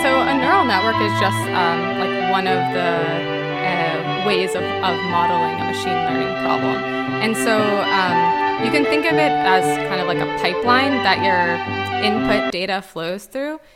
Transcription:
0.00 0.43 E2 soft
0.00 0.39 E4 soft
0.00 1.42 E4 medium
0.00 0.28 G5 medium
0.31 0.35 A5 medium
0.40 0.93 G2 soft
0.40 0.90 E4 soft
0.40 0.51 G5 medium
0.68 0.92 B5 medium
0.91 1.44 A2 soft
0.91 1.44 E4 soft
0.91 1.01 C6 medium
1.18 1.26 C6 medium
1.42 2.45 B2 soft
1.42 1.93 G4 soft
1.42 2.43 G4 soft
1.42 1.83 D5 medium
1.82 1.93 E5 medium
1.93 2.48 G4 soft
1.93 2.21 D5 medium
2.20 2.36 F#5 medium
2.34 2.46 G5 soft
2.45 2.97 C3 soft
2.45 2.98 A4 soft
2.45 3.01 A4 soft
2.45 2.72 F#5 medium
2.73 2.98 E5 soft
2.98 4.03 D3 soft
2.98 3.47 G4 soft
2.98 4.29 B4 soft
2.98 4.29 D5 soft
3.52 3.94 F#4 soft
3.93 4.04 G4 soft
4.04 4.13 D3 soft
4.04 4.32 F#4 soft
4.31 4.57 A4 soft
4.57 5.00 G2 soft
4.57 4.83 B3 soft
4.57 4.82 G4 soft
4.57 4.81 D5 soft
4.83 5.08 B3 soft
4.83 5.08 G4 soft
4.83 5.11 B5 soft
5.08 5.50 G2 soft
5.08 5.33 B3 soft
5.08 5.33 G4 soft
5.08 5.46 A5 medium
5.34 5.58 B3 soft
5.34 5.59 G4 soft
5.47 5.58 G5 soft
5.57 6.00 G2 soft
5.57 5.83 B3 soft
5.57 5.84 G4 soft
5.57 5.67 G5 medium
5.84 6.08 B3 soft
5.84 6.09 G4 soft
5.84 6.10 F#5 soft
6.09 6.51 C3 soft
6.09 6.33 C4 soft
6.09 6.33 G4 soft
6.09 7.33 E5 medium
6.34 6.58 C4 soft
6.34 6.59 G4 soft
6.58 7.00 C3 soft
6.58 6.83 C4 soft
6.58 6.83 G4 soft
6.83 7.07 C4 soft
6.83 7.08 G4 soft
7.07 7.49 C3 soft
7.07 7.32 C4 soft
7.07 7.33 G4 soft
7.33 7.57 C4 soft
7.33 7.58 G4 soft
7.58 8.00 B2 medium
7.58 7.82 D4 soft
7.58 7.83 G4 soft
7.58 7.66 D5 medium
7.83 8.07 D4 soft
7.83 8.08 G4 soft
7.83 8.06 B5 medium
8.07 8.51 B2 medium
8.07 8.32 D4 soft
8.07 8.33 G4 soft
8.07 8.47 A5 medium
8.33 8.58 D4 soft
8.33 8.59 G4 soft
8.46 8.57 G5 medium
8.58 9.02 C3 soft
8.58 8.84 E4 soft
8.58 8.84 A4 soft
8.58 8.66 G5 medium
8.83 9.10 E4 soft
8.83 9.09 A4 soft
8.83 8.91 E5 medium
9.09 9.54 D3 medium
9.09 9.36 D4 soft
9.09 9.35 A4 soft
9.09 9.77 F#5 medium
9.36 9.61 D4 soft
9.36 9.61 A4 soft
9.62 10.05 D3 medium
9.62 9.86 D4 soft
9.62 9.87 A4 soft
9.75 9.87 E5 soft
9.87 10.12 D4 soft
9.87 10.12 A4 soft
9.87 10.03 D5 medium
10.02 10.14 C5 soft
10.13 10.57 D3 soft
10.13 10.38 D4 soft
10.13 10.38 A4 soft
10.13 10.20 B4 medium
10.28 10.33 A4 soft
10.39 10.63 D4 soft
10.39 10.64 A4 soft
10.39 10.45 B4 soft
10.53 10.58 C5 medium
10.64 11.08 G2 soft
10.64 10.89 B3 soft
10.64 10.89 G4 soft
10.64 10.92 D5 soft
10.90 11.15 B3 soft
10.90 11.16 G4 soft
10.90 11.15 B5 soft
11.16 11.59 G2 soft
11.16 11.41 B3 soft
11.16 11.42 G4 soft
11.16 11.56 A5 medium
11.41 11.65 B3 soft
11.41 11.67 G4 soft
11.55 11.66 G5 soft
11.66 12.09 G2 soft
11.66 11.91 B3 soft
11.66 11.92 G4 soft
11.66 11.94 G5 medium
11.92 12.16 B3 soft
11.92 12.17 G4 soft
11.92 12.16 F#5 medium
12.17 12.50 C3 medium
12.17 12.41 C4 soft
12.17 12.41 G4 soft
12.17 12.50 E5 medium
12.42 12.50 C4 soft
12.42 12.50 G4 soft

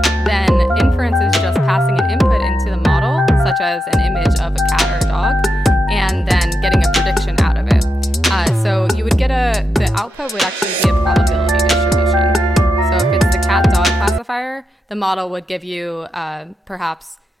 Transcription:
0.00 0.45 D2 loud
0.04 0.23 A5 medium
0.04 0.23 A6 medium
0.04 clap loud
0.26 cross-stick loud
0.48 0.71 C2 loud
0.48 0.66 C5 medium
0.48 0.66 C6 medium
0.48 kick loud
0.69 0.79 E2 loud
0.69 0.88 F5 medium
0.69 0.88 F6 medium
0.80 1.25 E2 loud
0.80 kick medium
1.12 1.30 G5 medium
1.12 1.31 G6 medium
1.23 1.41 G2 loud
1.34 1.75 E5 medium
1.34 1.75 E6 medium
1.34 clap loud
1.39 1.55 E2 loud
1.56 2.00 C3 loud
1.77 1.95 F5 medium
1.77 1.96 F6 medium
1.98 2.19 E2 loud
1.98 2.17 G5 medium
1.98 2.17 G6 medium
1.98 cross-stick loud
2.20 2.65 C2 loud
2.20 2.39 C5 medium
2.20 2.38 C6 medium
2.20 kick loud
2.42 2.60 A#5 medium
2.42 2.60 A#6 medium
2.63 2.76 A#1 loud
2.74 2.85 C2 loud
2.85 3.26 C3 loud
2.85 3.16 A5 medium
2.85 3.16 A6 medium
2.85 kick medium
2.85 cross-stick loud
3.17 3.35 G5 medium
3.17 3.36 G6 medium
3.28 3.50 C3 loud
3.28 kick loud
3.39 3.48 F5 medium
3.39 3.48 F6 medium
3.50 3.90 G5 medium
3.50 3.91 G6 medium
3.93 4.24 G1 loud
3.93 4.11 G5 medium
3.93 4.11 G6 medium
3.93 kick loud
3.93 closed hi-hat medium
4.14 4.33 F5 medium
4.14 4.33 F6 medium
4.25 4.98 G1 loud
4.25 kick medium
4.36 closed hi-hat medium
4.58 4.76 G5 medium
4.58 4.77 G6 medium
4.58 closed hi-hat medium
4.69 closed hi-hat medium
4.79 5.20 F5 medium
4.79 5.21 F6 medium
4.79 clap loud
4.79 closed hi-hat medium
5.01 5.63 G1 loud
5.01 closed hi-hat medium
5.22 5.41 G5 medium
5.22 5.41 G6 medium
5.44 5.62 A5 medium
5.44 cross-stick loud
5.44 closed hi-hat medium
5.66 6.10 G1 loud
5.66 5.84 G5 medium
5.66 5.84 G6 medium
5.66 kick loud
5.66 closed hi-hat medium
5.87 6.05 A#5 medium
5.87 6.06 A#6 medium
6.09 6.21 G2 loud
6.09 closed hi-hat medium
6.20 6.30 G1 medium
6.30 6.64 G1 loud
6.30 6.61 A5 medium
6.30 6.61 A6 medium
6.30 kick loud
6.30 closed hi-hat medium
6.41 closed hi-hat medium
6.52 closed hi-hat medium
6.63 6.73 A1 loud
6.63 6.81 G5 medium
6.63 6.81 G6 medium
6.73 7.36 G1 loud
6.73 kick loud
6.84 6.93 F5 medium
6.84 6.94 F6 medium
6.84 closed hi-hat medium
6.95 7.14 G5 medium
6.95 clap loud
7.17 cross-stick loud
7.17 closed hi-hat medium
7.38 7.61 A1 loud
7.38 kick loud
7.38 closed hi-hat medium
7.60 7.70 C#2 loud
7.71 8.15 C#2 loud
7.71 kick loud
7.81 closed hi-hat medium
8.03 closed hi-hat medium
8.14 8.32 E2 loud
8.14 closed hi-hat medium
8.25 clap loud
8.25 closed hi-hat medium
8.30 8.45 C#2 loud
8.46 8.91 A2 loud
8.46 closed hi-hat medium
8.89 9.10 C#2 loud
8.89 cross-stick loud
8.89 closed hi-hat medium
9.11 9.56 A1 loud
9.11 kick loud
9.11 closed hi-hat medium
9.54 9.67 G1 loud
9.54 closed hi-hat medium
9.65 9.75 A1 loud
9.76 9.96 A2 loud
9.76 kick loud
9.76 cross-stick loud
9.76 closed hi-hat medium
9.87 closed hi-hat medium
9.97 closed hi-hat medium
9.97 reverse cymbal medium
10.29 closed hi-hat medium
10.40 clap loud
10.62 cross-stick loud
10.62 closed hi-hat medium
10.84 11.15 D2 loud
10.84 14.18 F4 medium
10.84 14.18 D5 medium
10.84 11.02 D5 medium
10.84 14.18 F5 medium
10.84 11.02 D6 medium
10.84 kick loud
10.84 closed hi-hat medium
10.84 impact medium
11.05 11.26 F5 medium
11.05 11.23 G5 medium
11.05 11.24 G6 medium
11.16 11.89 D2 loud
11.16 kick loud
11.27 11.47 E5 medium
11.27 closed hi-hat medium
11.48 12.31 D5 medium
11.48 11.66 A5 medium
11.48 11.67 A6 medium
11.48 closed hi-hat medium
11.59 closed hi-hat loud
11.70 12.10 F5 medium
11.70 12.11 F6 medium
11.70 clap loud
11.70 closed hi-hat medium
11.92 12.54 D2 loud
11.92 closed hi-hat medium
12.13 12.31 G5 medium
12.13 12.32 G6 medium
12.35 12.55 F5 medium
12.35 12.53 A5 medium
12.35 12.53 A6 medium
12.35 cross-stick loud
12.35 closed hi-hat medium
12.56 13.01 D2 loud
12.56 12.75 D5 medium
12.56 12.75 D6 medium
12.56 kick loud
12.56 closed hi-hat medium
12.78 12.98 E5 medium
12.78 12.96 A#5 medium
12.78 12.96 A#6 medium
12.99 13.12 D3 loud
12.99 13.20 D5 medium
12.99 closed hi-hat medium
13.10 13.20 D2 loud
13.20 13.55 D2 loud
13.20 14.03 F5 medium
13.20 13.51 A5 medium
13.20 13.52 A6 medium
13.20 kick loud
13.20 closed hi-hat medium
13.32 closed hi-hat medium
13.43 closed hi-hat medium
13.53 13.64 E2 loud
13.53 13.72 G5 medium
13.53 13.72 G6 medium
13.64 14.18 D2 loud
13.64 kick loud
13.75 13.84 F5 medium
13.75 13.85 F6 medium
13.75 closed hi-hat medium
13.86 14.04 A5 medium
13.86 14.04 A6 medium
13.86 clap loud
14.07 14.18 E5 medium
14.07 cross-stick loud
14.07 closed hi-hat medium

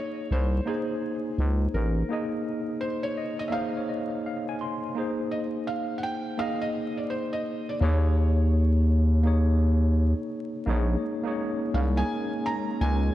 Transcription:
0.00 0.48 A#3 medium
0.00 0.49 D#4 medium
0.00 0.50 G#4 medium
0.00 0.32 C#5 loud
0.00 0.50 C#5 medium
0.31 0.60 C2 loud
0.31 0.68 C5 medium
0.66 1.92 A#3 medium
0.66 1.92 D#4 medium
0.66 1.34 G#4 medium
0.66 1.93 G#4 medium
0.66 1.94 C5 medium
1.38 1.68 C#2 medium
1.74 2.03 A1 medium
1.74 2.84 A#4 medium
2.09 3.35 A#3 medium
2.09 3.35 D#4 medium
2.09 3.36 G#4 medium
2.09 3.16 D#5 medium
2.81 3.04 C5 medium
3.03 3.36 C#5 medium
3.17 3.50 D#5 medium
3.39 3.43 D#5 loud
3.48 4.77 A#3 medium
3.48 4.77 D#4 medium
3.48 3.52 E5 medium
3.52 4.78 G#4 medium
3.52 4.79 C5 medium
3.52 3.73 F5 medium
3.52 4.55 F5 loud
3.77 3.88 C#5 medium
3.89 4.22 D#5 medium
4.26 4.46 F5 medium
4.49 4.60 G#5 medium
4.61 4.93 C6 medium
4.95 6.21 A#3 medium
4.95 6.21 D#4 medium
4.95 6.22 G#4 medium
4.95 6.23 C5 medium
5.31 5.39 D#5 medium
5.67 5.95 F5 loud
5.98 6.03 F#5 medium
6.03 6.39 G5 loud
6.37 7.63 A#3 medium
6.37 7.64 D#4 medium
6.37 7.65 G#4 medium
6.37 6.62 F5 loud
6.41 7.65 D#5 medium
6.61 6.98 D#5 loud
6.97 7.10 D5 medium
7.10 7.33 C5 medium
7.33 7.69 D#5 medium
7.69 7.74 D5 medium
7.80 10.14 D#2 loud
7.80 9.06 A#3 medium
7.80 9.07 D#4 medium
7.80 9.08 G#4 medium
7.80 9.20 C#5 medium
7.80 9.08 C#5 medium
9.23 10.49 A#3 medium
9.23 10.50 D#4 medium
9.23 10.50 G#4 medium
9.23 10.51 C#5 medium
10.66 10.96 A#1 loud
10.66 13.14 G#3 medium
10.66 11.15 A#3 loud
10.66 13.14 A#3 medium
10.66 13.14 C#4 medium
10.66 11.15 D#4 medium
10.66 11.16 G#4 medium
10.66 11.17 C#5 medium
11.23 11.82 A#3 medium
11.23 11.83 D#4 medium
11.23 11.83 G#4 medium
11.28 11.84 C#5 medium
11.74 12.03 C2 loud
11.74 11.79 F5 medium
11.96 13.14 A#3 medium
11.96 13.14 D#4 medium
11.96 13.14 G#4 medium
11.96 13.14 A#4 medium
11.96 12.47 G#5 loud
12.46 12.82 A#5 loud
12.81 13.10 C#2 loud
12.81 13.14 G#5 loud

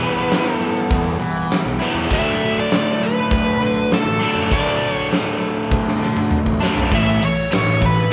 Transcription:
0.00 1.78 E3 medium
0.00 1.79 G3 medium
0.00 1.79 B3 medium
0.00 1.78 E4 medium
0.00 0.56 B4 medium
0.00 open hi-hat soft
0.31 snare loud
0.31 open hi-hat medium
0.56 1.17 A4 medium
0.61 open hi-hat soft
0.90 1.15 E2 medium
0.90 kick loud
0.90 open hi-hat medium
1.20 1.57 E3 medium
1.20 open hi-hat soft
1.51 snare loud
1.51 open hi-hat medium
1.66 1.78 B1 medium
1.79 2.09 E3 medium
1.79 2.10 G3 medium
1.79 2.09 B3 medium
1.79 2.08 E4 medium
1.79 open hi-hat soft
1.95 2.08 E2 medium
2.10 2.35 D2 medium
2.10 4.19 D3 medium
2.10 4.19 F#3 medium
2.10 4.21 A3 medium
2.10 4.19 D4 medium
2.10 kick medium
2.10 open hi-hat medium
2.14 2.59 E5 loud
2.41 open hi-hat soft
2.60 3.04 D5 medium
2.71 snare loud
2.71 open hi-hat medium
3.01 3.93 B4 medium
3.01 open hi-hat soft
3.31 3.56 D2 medium
3.31 kick loud
3.31 open hi-hat medium
3.60 3.97 D3 medium
3.60 open hi-hat soft
3.91 4.54 A4 medium
3.91 snare loud
3.91 open hi-hat medium
4.05 4.18 A1 medium
4.20 4.49 D3 medium
4.20 4.50 F#3 medium
4.20 4.52 A3 medium
4.20 4.49 D4 medium
4.20 open hi-hat medium
4.35 4.48 F#2 medium
4.50 4.76 D2 medium
4.50 6.59 D3 medium
4.50 6.60 F#3 medium
4.50 6.60 A3 medium
4.50 6.59 D4 medium
4.50 4.93 D5 medium
4.50 kick loud
4.50 open hi-hat medium
4.82 open hi-hat soft
4.93 5.08 C#5 medium
5.11 snare medium
5.11 open hi-hat medium
5.42 open hi-hat soft
5.70 5.95 D2 medium
5.70 kick loud
5.70 high tom medium
5.88 snare medium
5.99 6.37 D3 medium
5.99 snare medium
6.17 mid tom medium
6.31 mid tom medium
6.45 6.58 A1 medium
6.45 kick medium
6.58 6.82 A3 medium
6.58 6.90 A3 medium
6.58 6.84 B3 medium
6.58 6.89 D4 medium
6.62 6.91 D3 medium
6.62 6.90 F#3 medium
6.62 6.85 C4 medium
6.62 6.86 D4 medium
6.62 snare medium
6.70 6.88 E4 medium
6.70 6.89 F4 medium
6.75 6.88 F#2 medium
6.75 6.90 G4 medium
6.75 6.92 A4 medium
6.75 floor tom medium
6.80 6.93 B4 medium
6.80 6.94 C5 medium
6.86 8.13 A3 medium
6.86 8.13 E4 medium
6.86 8.13 C#5 medium
6.86 6.96 D5 soft
6.91 7.16 A1 medium
6.91 7.19 A2 medium
6.91 7.20 E3 medium
6.91 7.20 A3 medium
6.91 7.24 E5 loud
6.91 kick medium
6.91 ride medium
7.21 7.48 A2 medium
7.21 7.48 E3 medium
7.21 7.53 C#5 medium
7.21 ride medium
7.51 7.78 A2 medium
7.51 7.79 E3 medium
7.51 7.84 C#5 loud
7.51 snare loud
7.51 ride medium
7.65 8.02 A1 medium
7.82 8.09 A2 medium
7.82 8.08 E3 medium
7.82 8.13 B4 medium
7.82 kick medium
7.82 ride medium

